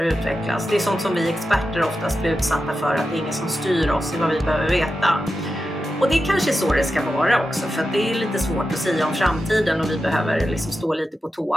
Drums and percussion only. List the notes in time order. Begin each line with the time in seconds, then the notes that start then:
0.11 kick, closed hi-hat
0.68 cross-stick, closed hi-hat
1.25 closed hi-hat
1.54 kick
1.82 cross-stick, closed hi-hat
2.11 kick
2.39 kick, closed hi-hat
2.97 cross-stick, closed hi-hat
3.54 closed hi-hat
3.83 kick
4.12 cross-stick, closed hi-hat
4.40 kick
4.69 kick, closed hi-hat
5.27 snare, closed hi-hat
5.84 closed hi-hat
6.13 kick
6.41 snare, closed hi-hat
6.70 kick
6.99 closed hi-hat
7.56 snare, closed hi-hat
8.13 closed hi-hat
8.41 kick
8.70 snare, closed hi-hat
8.99 snare
9.13 snare
9.26 kick, crash
9.55 closed hi-hat
9.83 snare, closed hi-hat
10.12 closed hi-hat
10.40 kick, closed hi-hat
10.69 closed hi-hat